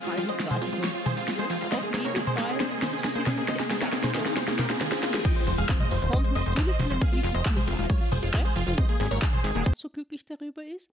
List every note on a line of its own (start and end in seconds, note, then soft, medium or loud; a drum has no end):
0.00 0.11 F3 medium
0.00 0.11 G#3 medium
0.00 0.11 C4 medium
0.00 0.11 F4 medium
0.00 riser medium
0.06 0.11 G#3 medium
0.06 0.13 F4 medium
0.06 0.14 F4 medium
0.06 closed hi-hat soft
0.17 0.25 F1 medium
0.17 0.33 F3 medium
0.17 0.25 F3 medium
0.17 0.33 G#3 medium
0.17 0.33 C4 medium
0.17 0.24 F4 medium
0.17 0.33 F4 medium
0.17 0.25 F4 medium
0.17 open hi-hat loud
0.28 0.36 F1 medium
0.28 0.36 C5 medium
0.28 0.36 D#5 medium
0.28 closed hi-hat medium
0.39 0.55 F3 medium
0.39 0.50 G3 medium
0.39 0.55 G#3 medium
0.39 0.55 C4 medium
0.39 0.55 F4 medium
0.39 0.47 F4 medium
0.39 snare medium
0.39 closed hi-hat medium
0.50 0.58 G#3 loud
0.50 0.58 G#4 medium
0.50 0.58 C5 loud
0.50 0.58 C5 medium
0.50 closed hi-hat medium
0.50 mid tom medium
0.61 0.69 F1 medium
0.61 0.77 F3 medium
0.61 0.77 G#3 medium
0.61 0.77 C4 medium
0.61 0.69 C4 medium
0.61 0.77 F4 medium
0.61 0.69 F4 medium
0.61 open hi-hat medium
0.72 0.80 D#1 medium
0.72 0.77 G#3 medium
0.72 0.80 F4 medium
0.72 closed hi-hat soft
0.83 0.91 F3 medium
0.83 0.91 G#3 medium
0.83 0.91 C4 medium
0.83 0.91 F4 medium
0.83 0.91 C#5 medium
0.83 snare medium
0.83 closed hi-hat medium
0.94 1.10 F3 medium
0.94 1.10 G#3 medium
0.94 1.10 C4 medium
0.94 1.10 F4 medium
0.94 1.02 F4 medium
0.94 closed hi-hat medium
1.06 1.13 F1 medium
1.06 1.16 G3 medium
1.06 1.13 G#4 medium
1.06 1.13 C5 medium
1.06 1.13 C5 loud
1.06 open hi-hat loud
1.06 mid tom medium
1.16 1.24 F1 medium
1.16 1.32 F3 medium
1.16 1.32 G#3 medium
1.16 1.24 G#3 loud
1.16 1.32 C4 medium
1.16 1.32 F4 medium
1.16 1.24 F4 medium
1.16 closed hi-hat medium
1.28 1.35 C4 medium
1.28 1.35 F4 medium
1.28 snare medium
1.28 closed hi-hat medium
1.38 1.54 F3 medium
1.38 1.54 G#3 medium
1.38 1.43 G#3 medium
1.38 1.54 C4 medium
1.38 1.54 F4 medium
1.38 1.46 G#4 medium
1.38 1.46 C5 medium
1.38 closed hi-hat soft
1.50 1.57 F1 medium
1.50 1.57 F3 medium
1.50 1.57 F4 medium
1.50 open hi-hat loud
1.61 1.68 F1 medium
1.61 1.69 F3 medium
1.61 1.68 G#3 medium
1.61 1.69 C4 medium
1.61 1.68 F4 medium
1.61 closed hi-hat medium
1.71 1.87 C3 medium
1.71 1.87 G#3 medium
1.71 1.82 G#3 medium
1.71 1.87 A#3 medium
1.71 1.87 D#4 medium
1.71 1.79 C5 medium
1.71 1.79 D#5 loud
1.71 snare medium
1.71 closed hi-hat medium
1.83 1.90 A#3 loud
1.83 1.90 G#4 medium
1.83 closed hi-hat soft
1.94 2.01 G#1 medium
1.94 2.09 C3 medium
1.94 2.09 G#3 medium
1.94 2.09 A#3 medium
1.94 2.01 C4 medium
1.94 2.09 D#4 medium
1.94 2.01 G#4 medium
1.94 snare medium
1.94 open hi-hat loud
2.05 2.13 G#1 medium
2.05 2.09 A#3 medium
2.05 2.12 A#4 medium
2.05 2.12 C#5 medium
2.05 closed hi-hat medium
2.16 2.31 C3 medium
2.16 2.23 D#3 medium
2.16 2.31 G#3 medium
2.16 2.31 A#3 medium
2.16 2.31 D#4 medium
2.16 2.23 G#4 medium
2.16 snare medium
2.16 closed hi-hat medium
2.27 2.34 G#4 medium
2.27 2.34 C5 medium
2.27 2.34 C5 loud
2.27 closed hi-hat medium
2.27 mid tom medium
2.38 2.46 G#1 medium
2.38 2.54 C3 medium
2.38 2.53 G#3 medium
2.38 2.49 G#3 medium
2.38 2.54 A#3 medium
2.38 2.54 D#4 medium
2.38 2.45 G#4 medium
2.38 snare medium
2.38 open hi-hat loud
2.49 2.57 D#1 medium
2.49 2.56 A#3 loud
2.49 2.56 G#4 medium
2.49 closed hi-hat soft
2.60 2.68 C3 medium
2.60 2.68 G#3 medium
2.60 2.68 A#3 medium
2.60 2.67 C4 medium
2.60 2.68 D#4 medium
2.60 2.67 G#4 medium
2.60 2.67 C5 medium
2.60 snare medium
2.60 closed hi-hat medium
2.71 2.87 C3 medium
2.71 2.87 G#3 medium
2.71 2.87 A#3 medium
2.71 2.75 A#3 medium
2.71 2.87 D#4 medium
2.71 2.78 G#4 medium
2.71 closed hi-hat medium
2.82 2.90 G#1 medium
2.82 2.89 D#3 medium
2.82 2.89 G#4 medium
2.82 2.89 C5 medium
2.82 snare medium
2.82 open hi-hat loud
2.93 3.01 G#1 medium
2.93 3.09 C3 loud
2.93 3.09 G#3 medium
2.93 3.09 A#3 medium
2.93 3.09 D#4 medium
2.93 3.00 G#4 medium
2.93 closed hi-hat medium
3.04 3.15 G#3 medium
3.04 3.11 G#4 medium
3.04 snare medium
3.04 closed hi-hat medium
3.15 3.31 C3 medium
3.15 3.31 G#3 medium
3.15 3.31 A#3 medium
3.15 3.22 A#3 loud
3.15 3.31 D#4 medium
3.15 3.22 G#4 medium
3.15 3.22 C5 medium
3.15 3.22 C5 loud
3.15 closed hi-hat soft
3.26 3.34 G#1 medium
3.26 3.34 C4 medium
3.26 3.33 G#4 medium
3.26 snare medium
3.26 open hi-hat loud
3.26 mid tom medium
3.37 3.45 G#1 medium
3.37 3.45 C3 medium
3.37 3.45 G#3 medium
3.37 3.45 A#3 medium
3.37 3.42 A#3 medium
3.37 3.45 D#4 medium
3.37 3.44 G#4 medium
3.37 3.45 G#4 medium
3.37 closed hi-hat medium
3.48 3.64 C3 loud
3.48 3.56 D#3 medium
3.48 3.64 G#3 loud
3.48 3.64 A#3 medium
3.48 3.64 F4 loud
3.48 3.55 C5 medium
3.48 3.55 D#5 loud
3.48 3.56 D#5 loud
3.48 snare loud
3.48 closed hi-hat medium
3.60 3.67 G#4 medium
3.60 snare medium
3.60 closed hi-hat soft
3.70 3.78 G#1 medium
3.70 3.86 C3 medium
3.70 3.86 G#3 medium
3.70 3.81 G#3 medium
3.70 3.86 A#3 medium
3.70 3.86 F4 medium
3.70 3.78 G#4 medium
3.70 snare medium
3.70 open hi-hat loud
3.82 3.89 G#1 medium
3.82 3.89 A#3 loud
3.82 3.89 A#4 medium
3.82 3.89 C#5 medium
3.82 snare medium
3.82 closed hi-hat soft
3.93 4.08 C3 medium
3.93 4.08 G#3 medium
3.93 4.08 A#3 medium
3.93 4.00 C4 medium
3.93 4.08 F4 medium
3.93 4.00 G#4 medium
3.93 snare medium
3.93 closed hi-hat medium
4.04 4.08 A#3 medium
4.04 4.11 G#4 medium
4.04 4.11 C5 medium
4.04 snare medium
4.04 closed hi-hat medium
4.04 mid tom medium
4.15 4.22 G#1 medium
4.15 4.30 C3 medium
4.15 4.22 D#3 medium
4.15 4.30 G#3 medium
4.15 4.30 A#3 medium
4.15 4.30 F4 medium
4.15 4.22 G#4 medium
4.15 snare loud
4.15 open hi-hat loud
4.26 4.33 D#1 medium
4.26 4.33 G#4 medium
4.26 snare medium
4.26 closed hi-hat medium
4.36 4.44 C3 medium
4.36 4.44 G#3 medium
4.36 4.47 G#3 medium
4.36 4.44 A#3 medium
4.36 4.44 F4 medium
4.36 4.44 G#4 medium
4.36 4.44 C5 medium
4.36 snare loud
4.36 closed hi-hat medium
4.36 swell medium
4.47 4.63 C3 medium
4.47 4.63 G#3 medium
4.47 4.63 A#3 medium
4.47 4.55 A#3 loud
4.47 4.63 F4 medium
4.47 4.55 G#4 medium
4.47 snare medium
4.47 closed hi-hat soft
4.59 4.66 G#1 medium
4.59 4.66 C4 medium
4.59 4.66 G4 medium
4.59 4.66 A#4 medium
4.59 snare loud
4.59 open hi-hat loud
4.59 mid tom medium
4.69 4.77 G#1 medium
4.69 4.85 C3 medium
4.69 4.85 G#3 medium
4.69 4.85 A#3 medium
4.69 4.74 A#3 medium
4.69 4.85 F4 loud
4.69 4.77 G#4 medium
4.69 snare medium
4.69 closed hi-hat medium
4.81 4.88 D#3 medium
4.81 4.88 G#4 medium
4.81 snare loud
4.81 closed hi-hat medium
4.92 5.07 C3 medium
4.92 5.07 G#3 medium
4.92 5.07 A#3 medium
4.92 4.99 C4 medium
4.92 5.07 F4 medium
4.92 4.99 G#4 loud
4.92 4.99 G#4 medium
4.92 snare loud
4.92 closed hi-hat soft
5.03 5.13 G#3 medium
5.03 5.10 G#4 medium
5.03 snare loud
5.03 open hi-hat medium
5.14 5.22 C3 medium
5.14 5.22 G#3 medium
5.14 5.22 A#3 medium
5.14 5.21 A#3 loud
5.14 5.22 F4 medium
5.14 5.21 G#4 medium
5.14 snare medium
5.14 closed hi-hat medium
5.25 5.32 F3 medium
5.25 5.32 D#5 medium
5.25 5.32 G5 loud
5.25 5.32 G5 medium
5.25 kick loud
5.25 closed hi-hat loud
5.25 crash loud
5.25 impact medium
5.36 5.43 C5 medium
5.36 closed hi-hat medium
5.47 5.54 F1 medium
5.47 5.58 G3 medium
5.47 5.54 C5 medium
5.47 open hi-hat loud
5.58 5.65 F1 medium
5.58 5.65 G#3 loud
5.58 5.65 G#4 medium
5.58 5.65 F5 medium
5.58 5.65 F5 loud
5.58 closed hi-hat medium
5.69 5.76 C4 medium
5.69 5.76 C5 medium
5.69 kick loud
5.69 clap loud
5.69 closed hi-hat loud
5.80 5.84 G#3 medium
5.80 5.87 C5 medium
5.80 5.87 D#5 medium
5.80 5.87 D#5 loud
5.80 closed hi-hat medium
5.80 mid tom medium
5.91 5.99 F1 medium
5.91 5.98 F3 medium
5.91 5.98 C5 medium
5.91 open hi-hat loud
6.02 6.10 D#1 medium
6.02 6.09 C5 medium
6.02 closed hi-hat medium
6.13 6.24 G3 medium
6.13 6.20 C5 medium
6.13 6.20 D#5 medium
6.13 kick loud
6.13 closed hi-hat loud
6.24 6.31 G#3 loud
6.24 6.31 C5 medium
6.24 closed hi-hat medium
6.35 6.43 F1 medium
6.35 6.42 C4 medium
6.35 6.42 C5 medium
6.35 6.42 D#5 medium
6.35 6.42 D#5 loud
6.35 open hi-hat loud
6.46 6.54 F1 medium
6.46 6.51 G#3 medium
6.46 6.53 C5 medium
6.46 closed hi-hat medium
6.57 6.64 F3 medium
6.57 6.64 C5 medium
6.57 kick loud
6.57 clap loud
6.57 closed hi-hat medium
6.68 6.75 C5 medium
6.68 6.75 D#5 loud
6.68 closed hi-hat medium
6.79 6.87 F1 medium
6.79 6.90 G3 medium
6.79 6.86 C5 medium
6.79 open hi-hat loud
6.79 mid tom medium
6.90 6.98 F1 medium
6.90 6.97 G#3 loud
6.90 6.97 C5 medium
6.90 closed hi-hat medium
7.01 7.09 C4 medium
7.01 7.08 G#4 medium
7.01 7.08 F5 loud
7.01 7.09 F5 loud
7.01 kick loud
7.01 closed hi-hat loud
7.12 7.17 G#3 medium
7.12 7.19 F4 medium
7.12 7.20 F4 medium
7.12 closed hi-hat medium
7.23 7.31 F1 medium
7.23 7.31 F3 medium
7.23 7.30 F4 medium
7.23 open hi-hat loud
7.34 7.42 F1 medium
7.34 7.42 C5 medium
7.34 7.42 D#5 medium
7.34 closed hi-hat medium
7.45 7.56 G3 medium
7.45 7.52 F4 medium
7.45 7.53 F4 medium
7.45 kick loud
7.45 clap loud
7.45 closed hi-hat loud
7.56 7.64 G#3 loud
7.56 7.63 G#4 medium
7.56 7.63 C5 medium
7.56 7.64 C5 loud
7.56 closed hi-hat medium
7.56 mid tom medium
7.67 7.75 F1 medium
7.67 7.75 C4 medium
7.67 7.74 F4 medium
7.67 7.75 F4 medium
7.67 open hi-hat loud
7.79 7.86 D#1 medium
7.79 7.83 G#3 medium
7.79 7.86 F4 medium
7.79 closed hi-hat soft
7.90 7.97 F3 medium
7.90 7.97 F4 medium
7.90 7.97 C#5 medium
7.90 kick loud
7.90 closed hi-hat medium
8.01 8.08 F4 medium
8.01 closed hi-hat medium
8.12 8.19 F1 medium
8.12 8.22 G3 medium
8.12 8.19 G#4 medium
8.12 8.19 C5 medium
8.12 8.19 C5 loud
8.12 open hi-hat loud
8.12 mid tom medium
8.23 8.30 F1 medium
8.23 8.30 G#3 loud
8.23 8.30 F4 medium
8.23 closed hi-hat medium
8.34 8.41 C4 medium
8.34 8.41 F4 medium
8.34 kick loud
8.34 clap loud
8.34 closed hi-hat medium
8.45 8.49 G#3 medium
8.45 8.52 G#4 medium
8.45 8.52 C5 loud
8.45 closed hi-hat medium
8.56 8.63 F1 medium
8.56 8.63 F3 medium
8.56 8.63 F4 medium
8.56 open hi-hat loud
8.67 8.74 F1 medium
8.67 8.74 F4 medium
8.67 closed hi-hat medium
8.78 8.88 G#3 medium
8.78 8.85 C5 medium
8.78 8.85 D#5 loud
8.78 kick loud
8.78 closed hi-hat medium
8.89 8.96 A#3 loud
8.89 8.96 G#4 medium
8.89 closed hi-hat medium
9.00 9.07 G#1 medium
9.00 9.07 C4 medium
9.00 9.07 G#4 medium
9.00 open hi-hat loud
9.11 9.18 G#1 medium
9.11 9.15 A#3 medium
9.11 9.18 A#4 medium
9.11 9.18 C#5 medium
9.11 closed hi-hat medium
9.22 9.29 D#3 medium
9.22 9.29 G#4 medium
9.22 kick loud
9.22 clap loud
9.22 closed hi-hat medium
9.33 9.40 G#4 medium
9.33 9.40 C5 loud
9.33 9.40 C5 medium
9.33 closed hi-hat soft
9.33 mid tom medium
9.44 9.51 G#1 medium
9.44 9.54 G#3 medium
9.44 9.51 G#4 medium
9.44 open hi-hat loud
9.55 9.62 D#1 medium
9.55 9.62 A#3 medium
9.55 9.62 G#4 medium
9.55 closed hi-hat soft
9.66 9.73 C4 medium
9.66 9.73 G#4 medium
9.66 9.73 C5 medium
9.66 kick loud
9.66 closed hi-hat loud